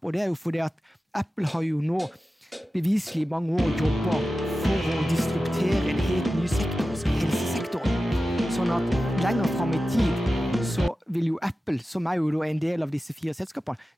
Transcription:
1.47 closed hi-hat
1.99 closed hi-hat
2.52 closed hi-hat
3.07 closed hi-hat
3.58 picked electric bass D1, overdriven electric guitar D2 A2 D3, transistor combo organ F4 A4 D5, kick, snare, ride
3.85 picked electric bass A1, overdriven electric guitar A2 E3 A3, transistor combo organ F4 A4 D5, kick, ride
4.10 picked electric bass D1, overdriven electric guitar D2 A2 D3, transistor combo organ F4 A4 D5, snare, ride
4.38 transistor combo organ F4 A4 D5, ride
4.62 picked electric bass E1, overdriven electric guitar E2 B2, transistor combo organ E4 B4 E5, kick, snare, ride
4.66 overdriven electric guitar E3
4.88 transistor combo organ E4 B4 E5, ride
5.16 transistor combo organ E4 B4 E5, snare, ride
5.41 transistor combo organ E4 B4 E5
5.45 ride
5.69 picked electric bass D1, overdriven electric guitar D2 A2 D3, transistor combo organ F4 A4 D5, kick, ride
5.73 snare
5.98 picked electric bass F1, overdriven electric guitar F2 C3 F3, transistor combo organ F4 A4 D5, kick, ride
6.23 picked electric bass D1, overdriven electric guitar D2 A2, transistor combo organ F4 A4 D5, snare, ride
6.51 picked electric bass G1, overdriven electric guitar G2 D3 G3, transistor combo organ F4 A4 D5, kick, ride
6.78 picked electric bass D1, overdriven electric guitar D2 A2, transistor combo organ F4 A4 D5, snare, ride
7.06 picked electric bass D1, overdriven electric guitar D2 A2 D3, transistor combo organ F4 A4 D5 G5, kick, ride
7.31 picked electric bass F1, overdriven electric guitar F2 C3 F3, transistor combo organ F4 A4 D5 A5, snare, ride
7.58 transistor combo organ F4 A4 D5 E5, muted overdriven electric guitar stroke, ride
7.84 picked electric bass A#1, overdriven electric guitar A#2 F3 A#3, transistor combo organ F4 A#4 F5, kick, snare, ride
8.10 picked electric bass F2, overdriven electric guitar F3 C4, transistor combo organ F4 A#4 F5, kick, ride
8.14 overdriven electric guitar F4
8.36 picked electric bass A#1, overdriven electric guitar A#2 F3 A#3, transistor combo organ F4 A#4 F5, snare, ride
8.66 transistor combo organ F4 A#4 F5, ride
8.91 picked electric bass C2, overdriven electric guitar C3 G3 C4, transistor combo organ G4 C5 G5, kick, snare, ride
9.18 transistor combo organ G4 C5 G5, ride
9.44 transistor combo organ G4 C5 G5, snare, ride
9.73 transistor combo organ G4 C5 G5, ride
9.97 picked electric bass A#1, overdriven electric guitar A#2 F3 A#3, transistor combo organ F4 A#4 F5, kick, snare, ride
10.25 picked electric bass C2, overdriven electric guitar C3 G3 C4, transistor combo organ F4 A#4 F5, kick, ride
10.50 picked electric bass A#1, overdriven electric guitar A#2 F3, transistor combo organ F4 A#4 F5, snare, ride
10.78 picked electric bass D2, overdriven electric guitar D3 A3 D4, transistor combo organ F4 A#4 F5, kick, ride

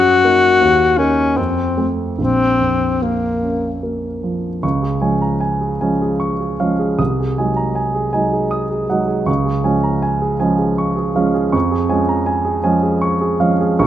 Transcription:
Already playing: grand piano F#2, alto saxophone F#4
0.24 grand piano A#3 D#4
0.61 grand piano D#2
0.98 grand piano A#3 D#4, alto saxophone C#4
1.37 grand piano F2, alto saxophone C4
1.77 grand piano A3 C4
2.18 grand piano A#1, alto saxophone C4
2.60 grand piano F2
3.02 grand piano A#3, alto saxophone A#3
3.43 grand piano C#4
3.83 grand piano A#3
4.23 grand piano F3
4.63 grand piano C#2 C#6
4.82 grand piano G#4
5.01 grand piano F3 G#3 C#4 G#5
5.22 grand piano A#5
5.40 grand piano G#5
5.61 grand piano G#4
5.81 grand piano F3 G#3 C#4 G#5
6.01 grand piano G#4
6.20 grand piano C#6
6.40 grand piano G#4
6.60 grand piano F3 G#3 C#4 F5
6.79 grand piano G#4
6.99 grand piano C2 D#6
7.19 grand piano G#4
7.38 grand piano F#3 G#3 D#4 G#5
7.57 grand piano A#5
7.75 grand piano G#5
7.95 grand piano G#4
8.13 grand piano F#3 G#3 D#4 G#5
8.33 grand piano G#4
8.51 grand piano D#6
8.70 grand piano G#4
8.89 grand piano F#3 G#3 D#4 F#5
9.08 grand piano G#4
9.26 grand piano C#2 C#6
9.45 grand piano G#4
9.64 grand piano F3 G#3 C#4 G#5
9.83 grand piano A#5
10.02 grand piano G#5
10.22 grand piano G#4
10.40 grand piano F3 G#3 C#4 G#5
10.59 grand piano G#4
10.78 grand piano C#6
10.97 grand piano G#4
11.15 grand piano F3 G#3 C#4 F5
11.34 grand piano G#4
11.52 grand piano F2 C#6
11.71 grand piano G#4
11.89 grand piano F3 G#3 C#4 G#5
12.09 grand piano A#5
12.26 grand piano G#5
12.45 grand piano G#4
12.64 grand piano F3 G#3 C#4 G#5
12.83 grand piano G#4
13.02 grand piano C#6
13.21 grand piano G#4
13.40 grand piano F3 G#3 C#4 F5
13.60 grand piano G#4
13.79 grand piano A#1 C#6

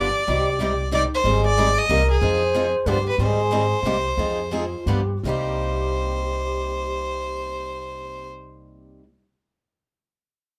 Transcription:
Already playing: bansuri G4, violin D5
0.27 upright bass C2, steel-string acoustic guitar C3 G3 C4 D#4 G4 D5, bansuri F#4
0.40 bansuri G4
0.60 steel-string acoustic guitar C3 G3 C4 D#4 G4 D5
0.92 steel-string acoustic guitar C3 G3 C4 D#4 G4 D5, bansuri E4, violin D5
0.97 bansuri D#4
1.14 violin C5
1.24 upright bass G#1, steel-string acoustic guitar D#3 G3 C4 D#4 G#4, bansuri G#4
1.46 violin D5
1.57 steel-string acoustic guitar D#3 G3 C4 D#4 G#4
1.78 violin D#5
1.89 upright bass C2, steel-string acoustic guitar C3 G3 A#3 D#4 G4, bansuri A#4
2.11 violin G#4
2.21 upright bass F2, steel-string acoustic guitar F3 C4 D#4 G#4, bansuri C5
2.55 steel-string acoustic guitar F3 C4 D#4 G#4
2.86 upright bass G2, steel-string acoustic guitar D3 F3 B3 D4 G4, bansuri G4, violin C5
3.09 violin B4
3.18 upright bass G#2, steel-string acoustic guitar D#3 G3 C4 D#4 G#4, bansuri G#4, violin C5
3.51 steel-string acoustic guitar D#3 G3 C4 D#4 G#4
3.83 upright bass C2, steel-string acoustic guitar C3 G3 A#3 D#4 G4, bansuri G#4
3.89 bansuri G4
4.17 upright bass F2, steel-string acoustic guitar F3 C4 D#4 G#4, bansuri G#4 A4
4.51 steel-string acoustic guitar F3 C4 D#4 G#4, bansuri F4
4.86 upright bass G2, steel-string acoustic guitar D3 F3 B3 D4 G4, bansuri G4
5.23 upright bass C2, steel-string acoustic guitar C3 G3 A#3, bansuri G#4, violin C5
5.28 steel-string acoustic guitar D#4 G4, bansuri G4

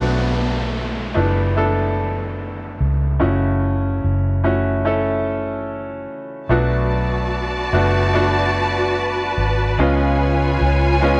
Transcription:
Already playing: fingered electric bass B1, grand piano A3 B3 D4 F#4, downlifter
1.14 fingered electric bass F#1, grand piano A3 B3 D4 E4
1.56 grand piano A3 B3 D4 A4
2.80 fingered electric bass C#2
3.20 fingered electric bass F#1, grand piano C#3 A3 C#4 E4 F#4
4.04 fingered electric bass F#1
4.44 grand piano A3 C#4 E4 F#4
4.85 grand piano A3 C#4 E4 A4
6.49 fingered electric bass B1, grand piano B2 F#3 A3 B3 D4 F#4, string section F#4 B4 D5 A5
7.73 fingered electric bass F#1, grand piano A3 B3 D4 F#4
8.14 grand piano A3 B3 D4 F#4
9.37 fingered electric bass G#1
9.78 fingered electric bass C#2, grand piano C#3 G#3 B3 C#4 F4, string section F4 C#5 G#5
10.61 fingered electric bass C#2
11.01 grand piano G#3 B3 C#4 F4

